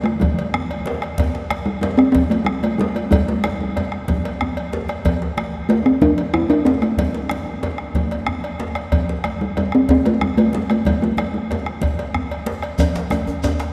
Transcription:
0.04 A3, bombo rim
0.20 G3, bombo low, cowbell, high conga, djembe tone, low conga
0.39 cowbell, djembe slap
0.54 bombo rim, djembe bass
0.71 cowbell, djembe slap
0.86 djembe slap, high conga
1.02 bombo rim, cowbell, djembe slap
1.18 bombo low, cowbell, djembe tone, low conga, djembe bass
1.35 djembe slap
1.50 bombo rim, cowbell, high conga
1.66 G3, bombo rim, high conga
1.81 G3, cowbell, djembe slap, high conga, djembe bass
1.98 C4, bombo rim
2.12 C4, bombo low, cowbell, high conga, djembe tone, low conga
2.30 A3, cowbell, djembe slap
2.45 G3, bombo rim
2.63 A3, cowbell, djembe slap
2.78 G3, djembe slap, high conga
2.95 A3, cowbell, djembe slap
3.11 G3, bombo low, cowbell, djembe slap, high conga, djembe tone, low conga, djembe bass
3.28 A3, djembe slap, high conga
3.44 G3, bombo rim, cowbell, high conga
3.60 G3, djembe slap
3.76 bombo rim, cowbell, djembe slap, djembe bass
3.92 bombo rim, djembe slap
4.08 bombo rim, bombo low, cowbell, djembe slap, high conga, djembe tone, low conga
4.25 cowbell, djembe slap
4.41 bombo rim, djembe bass
4.57 cowbell, low conga
4.73 djembe slap, high conga
4.89 bombo rim, cowbell, high conga
5.05 bombo low, cowbell, djembe tone, low conga, djembe bass
5.22 djembe slap
5.37 bombo rim, cowbell, high conga
5.54 bombo rim, high conga
5.69 A3, cowbell, djembe slap, high conga
5.83 C4 D4, bombo rim
6.01 D4, bombo low, cowbell, high conga, djembe tone, low conga
6.18 cowbell, djembe slap
6.34 E4, bombo rim, djembe bass
6.50 D4, cowbell, djembe slap
6.65 C4, djembe slap, high conga
6.82 A3, bombo rim, cowbell, djembe slap
6.97 G3, bombo low, cowbell, djembe tone, djembe bass, low conga
7.14 djembe slap
7.29 bombo rim, cowbell, high conga
7.46 bombo rim, high conga
7.63 cowbell, djembe slap, high conga, djembe bass
7.78 bombo rim
7.94 bombo low, cowbell, high conga, djembe tone, low conga
8.11 cowbell, djembe slap
8.27 bombo rim, djembe bass
8.44 cowbell, djembe slap
8.59 djembe slap, high conga
8.75 bombo rim, cowbell, djembe slap
8.92 bombo low, cowbell, djembe tone, low conga, djembe bass
9.09 djembe slap
9.24 bombo rim, cowbell, high conga
9.40 G3, bombo rim, high conga
9.57 G3, cowbell, djembe slap, djembe bass
9.72 C4, bombo rim
9.89 C4, bombo low, cowbell, high conga, djembe tone, low conga
10.05 A3, cowbell, djembe slap
10.21 G3, bombo rim, djembe bass
10.37 A3, cowbell, djembe slap
10.53 G3, djembe slap, high conga
10.70 A3, bombo rim, cowbell, djembe slap
10.85 G3, bombo low, cowbell, high conga, djembe tone, low conga, djembe bass
11.01 A3, bombo rim, djembe slap, high conga
11.17 G3, bombo rim, cowbell, djembe slap, high conga
11.34 G3
11.51 cowbell, djembe slap, djembe bass
11.66 bombo rim, high conga
11.82 bombo low, cowbell, djembe slap, high conga, djembe tone, low conga
11.99 cowbell, djembe slap
12.14 bombo rim, high conga, djembe bass
12.30 cowbell, djembe slap, high conga
12.46 bombo rim, djembe slap, high conga
12.62 bombo rim, cowbell, djembe slap
12.78 bombo low, cowbell, djembe tone, low conga, djembe bass, shekere
12.95 djembe slap, shekere
13.10 bombo rim, cowbell, high conga, djembe tone
13.27 bombo rim, high conga, djembe tone
13.43 cowbell, djembe slap, djembe tone, high conga, djembe bass, shekere
13.59 bombo rim, djembe slap, shekere

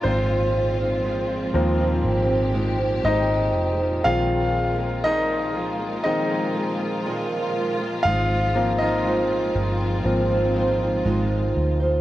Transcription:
Already playing: A#2 F4
0.03 G#1 F3 G#3 C4 D#4 F4 C5
0.78 D#4 F4 C5
1.04 G#3 D#4 F4 C5
1.54 D#2 F3 G#3 A#3 C4 D#4 F4 C5
1.79 D#4 F4 C5
2.04 G#1 G4
2.28 D#4 F4 C5
2.53 G#3 D#4 F4 C5
2.78 D#4 F4 C5
3.03 G#1 G#3 D#4 F4 C5 D#5
3.55 F1
3.78 D#4 F4 C5
4.03 A#1 A#2 D#3 F3 G#3 A#3 C4 F4 G#4 A#4 F5
4.78 F3 A#3 G#4 A#4
5.04 A#2 D#3 F3 A#3 D#4 G#4 A#4 D#5
5.54 C2 F3 A#3 G#4 A#4
5.79 F3 A#3 G#4 A#4
6.04 A#1 D#3 G#3 C4 D#4 D#5
6.29 F3 A#3 G#4 A#4
6.54 F3 A#3 G#4 A#4
7.05 A#2 D#3 F3 A#3 G#4 A#4
7.79 F3 A#3 G#4 A#4
8.03 G#1 G#3 C4 D#4 F4 F5
8.07 C5
8.56 F3 A#3 C4
8.78 D#4 F4 C5 D#5
8.82 D#4
9.05 G#3 D#4 F4 C5
9.55 G1 G#3 D#4 F4 C5
10.04 G#1 F3 A#3 C4
10.30 D#4 F4 C5
10.55 G#3 D#4 F4 C5
10.80 D#4 F4 C5
11.04 G#1 G#3 D#4 F4 C5
11.56 D2
11.80 D#4 F4 C5

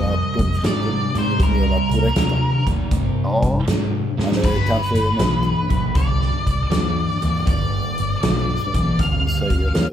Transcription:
Already playing: F2 C3 G3 D#5
0.39 F2, kick, closed hi-hat
0.63 G#2 C3 A3 D5, snare, closed hi-hat
1.14 G#2 C3 A3 C5, closed hi-hat
1.39 C2 C3 G3, kick, closed hi-hat
1.43 A#4
1.90 C2, closed hi-hat
2.15 D#2 C3 A3, snare, closed hi-hat
2.67 D#2 C3 A3, kick, closed hi-hat
2.91 G2 C3 G3, kick, closed hi-hat
3.43 G2, kick, closed hi-hat
3.67 G#2 C3 A3, snare, closed hi-hat
4.18 G#2 C3 A3, snare
4.32 snare
4.43 G1 G2 D3 B4, kick, closed hi-hat, crash
4.95 G1, closed hi-hat
5.19 B1 G2 E3, snare, closed hi-hat
5.69 B1 G2 E3, kick, closed hi-hat
5.94 C2 G2 D3 D5, kick, closed hi-hat
6.22 snare
6.46 C2, kick, closed hi-hat
6.70 D#2 G2 E3, snare, closed hi-hat
7.22 D#2 G2 E3, closed hi-hat
7.46 G1 G2 D3 D5, kick, closed hi-hat
7.98 G1, closed hi-hat
8.23 B1 G2 E3, snare, closed hi-hat
8.74 B1 G2 E3, kick, closed hi-hat
8.99 D2 G2 D3 F5, kick, closed hi-hat
9.50 D2, kick, closed hi-hat
9.75 D#2 G2 E3, snare, closed hi-hat

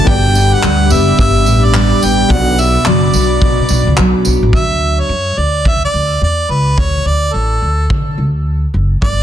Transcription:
Already playing: D3 E3 A3 D4
0.05 G1 G2 B3 D4 G4 D5 G5 B5 D6, kick
0.35 D4, tambourine
0.53 F#5
0.63 D2 G3, clap
0.90 F#1 B3 E5, tambourine
1.19 G1 G2 E5, kick
1.46 A1 D4, tambourine
1.65 D5
1.74 G3, clap
2.02 A1 B3 G5, tambourine
2.29 B1 B2 B3 D4 F#4 D5 F#5 B5 D6, kick
2.58 D4 E5, tambourine
2.85 F#1 F#3 D5, clap
3.13 B1 B3, tambourine
3.42 B2, kick
3.59 B2
3.69 B1 D4, tambourine
3.87 C#2
3.97 B1 F#3, clap
4.25 B1 B3, tambourine
4.43 A1
4.53 D2 E5, kick
5.00 C#5
5.09 F#2
5.37 D2 D5
5.65 E5, kick
5.84 D5
5.94 D2
6.21 E2 D5
6.49 C#2 B4
6.78 D2 C#5, kick
7.05 D2 D5
7.33 A1 A4
7.62 D2
7.90 D3, kick
8.18 D2
8.74 F#1
9.02 G1 D5, kick

